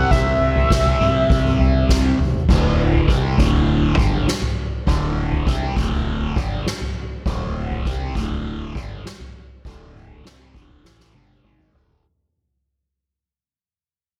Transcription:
Already playing: distorted electric guitar C3 G3 C4, analog synth lead F#5
0.11 fingered electric bass C2, analog synth lead E5, kick, floor tom
0.41 fingered electric bass C2
0.56 floor tom
0.71 fingered electric bass C2, kick, snare
0.86 floor tom
1.00 fingered electric bass C2, distorted electric guitar C3 G3 C4, mid tom
1.30 fingered electric bass C2, kick, floor tom
1.45 mid tom
1.59 fingered electric bass C2, floor tom
1.89 fingered electric bass C2, kick, snare
2.19 fingered electric bass C2, mid tom
2.34 floor tom
2.49 fingered electric bass D1, distorted electric guitar D2 A2 D3, kick, floor tom, crash
2.93 floor tom
3.08 fingered electric bass C2, distorted electric guitar C3 G3 C4, kick
3.38 fingered electric bass D1, distorted electric guitar D2 A2 D3, kick
3.53 floor tom
3.98 fingered electric bass G1, distorted electric guitar G2 D3 G3, kick, floor tom, mid tom
4.28 snare
4.42 floor tom
4.87 fingered electric bass D1, distorted electric guitar D2 A2 D3, kick, floor tom
5.32 floor tom
5.47 fingered electric bass C2, distorted electric guitar C3 G3 C4, kick
5.77 fingered electric bass D1, distorted electric guitar D2 A2 D3, kick
5.91 floor tom
6.36 fingered electric bass G1, distorted electric guitar G2 D3 G3, kick, floor tom, mid tom
6.66 snare
6.81 floor tom
7.26 fingered electric bass D1, distorted electric guitar D2 A2 D3, kick, floor tom
7.71 floor tom
7.85 fingered electric bass C2, distorted electric guitar C3 G3 C4, kick
8.15 fingered electric bass D1, distorted electric guitar D2 A2 D3, kick
8.30 floor tom
8.75 fingered electric bass G1, distorted electric guitar G2 D3 G3, kick, floor tom, mid tom
9.06 snare
9.20 floor tom
9.65 fingered electric bass D1, distorted electric guitar D2 A2 D3, kick, floor tom
9.95 mid tom
10.10 floor tom
10.24 fingered electric bass C2, distorted electric guitar C3 G3 C4, snare
10.55 fingered electric bass D1, distorted electric guitar D2 A2 D3, kick
10.69 floor tom
10.85 fingered electric bass A1, distorted electric guitar A2 E3 A3, snare
11.00 snare
11.14 fingered electric bass G1, distorted electric guitar G2 D3 G3, high tom
11.29 high tom
11.44 fingered electric bass G#1, distorted electric guitar G#2 D#3 G#3, mid tom
11.59 mid tom
11.74 fingered electric bass D1, distorted electric guitar D2 A2 D3, floor tom
11.89 floor tom

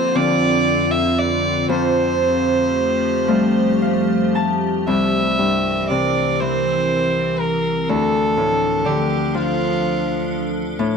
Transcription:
Already playing: ambient pad F2 D3 C4 F4, harp F2 A#3, fiddle C5
0.15 harp D3 F3 C4, fiddle D5
0.92 fiddle E5
1.19 fiddle D5
1.68 harp F2, ambient pad F3 A3 G4, fiddle C5
3.28 harp F3 G3 A3
3.82 harp F5
4.35 harp A5
4.84 harp C2, ambient pad E3 C4 A#4, fiddle E5
5.39 harp G2
5.89 harp C3, fiddle D5
6.40 harp E3, fiddle C5
7.40 fiddle A#4
7.89 harp D2, ambient pad F3 D4 A4, fiddle A4
8.37 harp A2
8.85 harp D3, fiddle G4
9.34 harp F3, fiddle F4
10.77 harp A2, ambient pad E3 C4

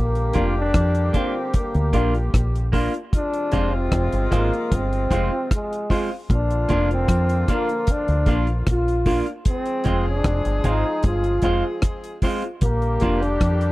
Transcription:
Already playing: fingered electric bass A#1, horn section D3 G3 A#3 G4
0.00 trombone A#3
0.15 closed hi-hat
0.33 fingered electric bass F1, clean electric guitar A#3 D4 F4, upright piano F4 A#4 D5 F5, kick, closed hi-hat
0.58 trombone D4
0.74 fingered electric bass F2, kick, cross-stick, closed hi-hat
0.95 closed hi-hat
1.13 clean electric guitar A#3 D4 F4, trombone C4, upright piano F4 A#4 D5 F5, kick, closed hi-hat
1.54 trombone A#3, kick, closed hi-hat
1.75 fingered electric bass D2, closed hi-hat
1.93 fingered electric bass A#1, clean electric guitar A#3 D4 F4, upright piano F4 A#4 D5 F5, kick, closed hi-hat
2.15 closed hi-hat
2.34 fingered electric bass A#1, kick, cross-stick, closed hi-hat
2.56 closed hi-hat
2.72 clean electric guitar A#3 D4 F4, upright piano F4 A#4 D5 F5, kick, open hi-hat
2.94 closed hi-hat
3.13 horn section C3 F3 G#3 F4, trombone D4, kick, closed hi-hat
3.34 closed hi-hat
3.52 fingered electric bass F1, clean electric guitar G#3 C4 F4, upright piano F4 G#4 C5 F5, kick, closed hi-hat
3.76 trombone C4
3.92 fingered electric bass F1, kick, cross-stick, closed hi-hat
4.12 fingered electric bass G1, closed hi-hat
4.31 fingered electric bass G#1, clean electric guitar G#3 C4 F4, trombone A#3, upright piano F4 G#4 C5 F5, kick, cross-stick, closed hi-hat
4.53 closed hi-hat
4.72 fingered electric bass G1, trombone C4, kick, closed hi-hat
4.93 closed hi-hat
5.10 fingered electric bass F1, clean electric guitar G#3 C4 F4, upright piano F4 G#4 C5 F5, kick, closed hi-hat
5.51 trombone G#3, kick, cross-stick, closed hi-hat
5.73 closed hi-hat
5.90 clean electric guitar G#3 C4 F4, upright piano F4 G#4 C5 F5, kick, open hi-hat
6.29 fingered electric bass A#1, horn section D3 F3 A#3 F4, kick, closed hi-hat
6.33 trombone D4
6.51 closed hi-hat
6.69 fingered electric bass F1, clean electric guitar A#3 D4 F4, upright piano F4 A#4 D5 F5, kick, closed hi-hat
6.91 trombone C4, closed hi-hat
7.08 fingered electric bass F2, kick, cross-stick, closed hi-hat
7.29 closed hi-hat
7.48 clean electric guitar A#3 D4 F4, trombone A#3, upright piano F4 A#4 D5 F5, kick, cross-stick, closed hi-hat
7.69 closed hi-hat
7.87 trombone D4, kick, closed hi-hat
8.08 fingered electric bass D2, closed hi-hat
8.26 fingered electric bass A#1, clean electric guitar A#3 D4 F4, upright piano F4 A#4 D5 F5, kick, closed hi-hat
8.47 closed hi-hat
8.67 fingered electric bass A#1, trombone F4, kick, cross-stick, closed hi-hat
8.88 closed hi-hat
9.06 clean electric guitar A#3 D4 F4, upright piano F4 A#4 D5 F5, kick, open hi-hat
9.26 closed hi-hat
9.45 horn section F3 G#3 C4 G#4, trombone C4, kick, closed hi-hat
9.66 closed hi-hat
9.84 fingered electric bass F1, clean electric guitar G#3 C4 F4, upright piano F4 G#4 C5 F5, kick, closed hi-hat
10.08 trombone D4
10.24 fingered electric bass F1, kick, cross-stick, closed hi-hat
10.45 fingered electric bass G1, closed hi-hat
10.64 fingered electric bass G#1, clean electric guitar G#3 C4 F4, trombone D#4, upright piano F4 G#4 C5 F5, kick, closed hi-hat
11.03 fingered electric bass G1, trombone F4, kick, closed hi-hat
11.24 closed hi-hat
11.42 fingered electric bass F1, clean electric guitar G#3 C4 F4, upright piano F4 G#4 C5 F5, kick, closed hi-hat
11.82 kick, cross-stick, closed hi-hat
12.04 closed hi-hat
12.22 clean electric guitar G#3 C4 F4, upright piano F4 G#4 C5 F5, kick, open hi-hat
12.42 closed hi-hat
12.61 fingered electric bass A#1, horn section D3 G3 A#3 G4, trombone A#3, kick, closed hi-hat
12.82 closed hi-hat
13.00 fingered electric bass F1, clean electric guitar A#3 D4 F4, upright piano F4 A#4 D5 F5, kick, closed hi-hat
13.22 trombone D4, closed hi-hat
13.41 fingered electric bass F2, kick, cross-stick, closed hi-hat
13.61 closed hi-hat

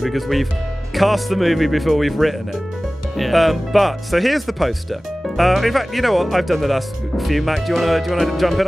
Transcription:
Already playing: upright bass A1
0.02 grand piano A4
0.19 grand piano B4, open hi-hat
0.31 upright bass E1, grand piano C5, kick, open hi-hat
0.51 grand piano E5, kick, ride
0.83 snare
0.93 upright bass G#1, grand piano F#3 A#3 B3 D#4 C#5, kick, open hi-hat
1.17 grand piano B4
1.26 closed hi-hat
1.44 grand piano F3 A3 B3 C#4, open hi-hat
1.56 upright bass C#2, kick, open hi-hat
1.89 closed hi-hat
2.08 upright bass C#3, grand piano G#3 A3 C#4 E4, open hi-hat
2.20 upright bass F#2, kick, open hi-hat
2.52 grand piano A4, closed hi-hat
2.71 grand piano B4, open hi-hat
2.83 upright bass C#2, grand piano C#5, kick, open hi-hat
3.03 grand piano C#5, kick, ride
3.14 grand piano G#3 A3 C#4 E4
3.46 upright bass A1, grand piano G3 B3 C4 E4 C5, kick, open hi-hat
3.67 grand piano E5
3.79 closed hi-hat
3.98 open hi-hat
4.10 upright bass D2, kick, open hi-hat
4.41 closed hi-hat
4.61 upright bass D2, open hi-hat
4.73 upright bass E2, kick, open hi-hat
5.04 grand piano D#5, closed hi-hat
5.24 grand piano F#3 G#3 B3 D#4 C#5
5.35 upright bass B1, grand piano B4, kick, open hi-hat
5.56 grand piano C#5, snare, ride
5.66 upright bass D2
5.88 grand piano B4, open hi-hat
5.99 upright bass D#2, kick, open hi-hat
6.19 grand piano F#3 A3 C#4 D#4 A4
6.31 grand piano B4, closed hi-hat
6.51 grand piano C#5, snare, open hi-hat
6.62 upright bass G#1, grand piano C5, kick, open hi-hat
6.93 upright bass C2, closed hi-hat
7.13 grand piano C#2 E3 F#3 B3 C#4
7.25 upright bass C#2, kick, ride
7.34 upright bass B1
7.45 upright bass G#1
7.56 upright bass G#2, grand piano E5, kick, hi-hat pedal, ride
7.76 grand piano G#4 B4 E5, snare, ride
7.87 upright bass E2
8.08 ride
8.19 upright bass C#2, grand piano E3 F#3 B3 D#4 E4 F#4 C#5, kick, hi-hat pedal, ride
8.39 ride
8.51 upright bass F#1, grand piano E4 A4 C#5, kick, ride

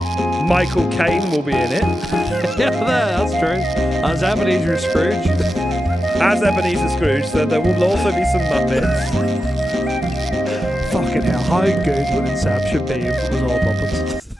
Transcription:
Already playing: upright bass F2
0.03 flute G#5
0.17 upright piano C4 F4 G#4, high conga, short guiro
0.32 short guiro
0.47 upright bass C2, high conga, low conga, long guiro
0.77 upright bass G#2, upright piano C4 F4 G#4, high conga, short guiro
0.93 short guiro
1.07 upright bass F2, upright piano D#4 F4 G#4, flute G#5, low conga, long guiro
1.52 upright bass F2, upright piano D#4 F4 G#4, flute G#5, low conga, long guiro
1.82 upright bass F2, upright piano D#4 F4 G#4, flute G#5, low conga, long guiro
2.12 upright bass F2, upright piano D#4 F4 G#4, flute G#5, low conga
2.27 upright bass G#2, flute C5, high conga, long guiro
2.44 flute C5
2.57 upright bass G#2, upright piano C4 D#4 G#4, flute D#5, high conga, short guiro
2.72 flute F5, short guiro
2.86 upright bass G#2, high conga, low conga, long guiro
2.91 flute D#5
3.06 flute D#5
3.16 upright bass D#2, upright piano C4 D#4 G#4, flute G#5, high conga, short guiro
3.32 flute F5, short guiro
3.46 upright bass C2, high conga, long guiro
3.64 flute D#5
3.76 upright bass C2, upright piano C4 D#4 G4, high conga, short guiro
3.91 flute D#5, short guiro
4.06 upright bass C2, flute D#5, high conga, low conga, long guiro
4.23 flute F5
4.35 upright bass G2, upright piano C4 D#4 G4, flute D#5, high conga, short guiro
4.51 short guiro
4.65 upright bass F2, flute C5, high conga, long guiro
4.82 flute C5
4.95 upright bass F2, upright piano C4 F4 G#4, high conga, short guiro
5.11 flute F5, short guiro
5.25 upright bass F2, flute D#5, high conga, low conga, long guiro
5.43 flute D#5
5.55 upright piano C4 F4 G#4, flute G#5, high conga, short guiro
5.71 flute F5, short guiro
5.85 upright bass F2, flute F5, high conga, long guiro
6.02 flute D#5
6.15 upright bass F2, upright piano C4 F4 G#4, high conga, short guiro
6.30 flute F5, short guiro
6.45 upright bass F2, flute G#5, high conga, low conga, long guiro
6.61 flute G#5
6.74 upright bass C2, upright piano C4 F4 G#4, flute G#5, high conga, short guiro
6.90 short guiro
7.04 upright bass G#2, flute C5, high conga, long guiro
7.20 flute C5
7.33 upright bass G#2, upright piano C4 D#4 G#4, flute D#5, high conga, short guiro
7.50 flute F5, short guiro
7.61 upright bass G#2, flute F5, high conga, low conga
7.65 flute D#5, long guiro
7.80 flute D#5
7.93 upright bass D#2, upright piano C4 D#4 G#4, flute G#5, high conga, short guiro
8.10 flute F5, short guiro
8.24 upright bass C2, high conga, long guiro
8.40 flute D#5
8.53 upright bass C2, upright piano C4 D#4 G4, high conga, short guiro
8.67 short guiro
8.83 upright bass C2, flute D#5, high conga, low conga, long guiro
8.99 flute F5
9.12 upright bass G2, upright piano C4 D#4 G4, flute D#5, high conga, low conga, short guiro
9.28 short guiro
9.42 upright bass C2, flute D#5, high conga, long guiro
9.57 flute D#5
9.73 upright bass C2, upright piano C4 D#4 G4, high conga, short guiro
9.87 flute G5, short guiro
10.02 upright bass C2, flute F5, high conga, low conga, long guiro
10.16 flute D#5
10.25 flute F5
10.31 upright bass G2, upright piano C4 D#4 G4, flute D#5, high conga, short guiro
10.46 flute C5, short guiro
10.61 upright bass C2, flute C5, high conga, low conga, long guiro
10.90 upright bass C2, upright piano C4 D#4 F4, flute F5, high conga, short guiro
11.06 high conga, short guiro
11.17 high conga, long guiro
11.22 upright bass C2, flute D#5
11.27 low conga
11.48 upright bass G2, upright piano C4, low conga, short guiro
11.52 upright piano D#4 G4, flute D#5
11.57 low conga
11.66 low conga, short guiro
11.77 low conga, long guiro
11.81 upright bass C2, flute F5, high conga
12.11 upright piano C4 D#4 G4, high conga, short guiro
12.26 flute D#5, short guiro
12.40 upright bass G2, flute D#5, high conga, low conga, long guiro
12.71 upright bass D#2, upright piano C4 D#4 G4, high conga, short guiro
12.87 flute C5, short guiro
13.01 upright bass C2, flute D#5, high conga, low conga, long guiro
13.18 flute C5
13.31 upright piano C4 D#4 G4, flute D#5, high conga, short guiro
13.48 flute D#5, short guiro
13.62 upright bass G2, high conga, low conga, long guiro
13.91 upright bass D#2, upright piano C4 D#4 G4, flute D#5, high conga, low conga, short guiro
14.06 short guiro

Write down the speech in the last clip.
Michael Caine will be in it yeah, that's true. As Ebenezer Scrooge. as Ebenezer Scrooge. So there will also be some Muppets. Fucking hell, how good would Inception be if it was all Muppets?